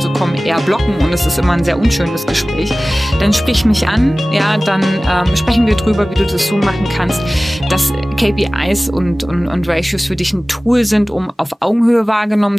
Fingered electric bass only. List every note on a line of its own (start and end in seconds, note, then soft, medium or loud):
0.00 0.37 C#3 medium
0.79 0.87 C#2 medium
1.00 1.16 C#2 medium
1.22 1.37 C#2 medium
1.43 1.75 C#2 medium
1.85 2.01 C#2 medium
2.29 2.91 G#1 medium
2.91 3.07 C#2 medium
3.12 3.28 D#2 medium
3.34 3.50 D#2 medium
3.55 3.87 D#2 medium
3.97 4.62 D#3 medium
5.04 5.12 D#2 medium
5.26 5.43 D#2 medium
5.48 5.65 D#2 medium
5.70 6.05 D#2 medium
6.16 6.33 D#2 medium
6.63 7.34 A#1 medium
7.34 7.53 D#2 medium
7.60 11.21 C#2 medium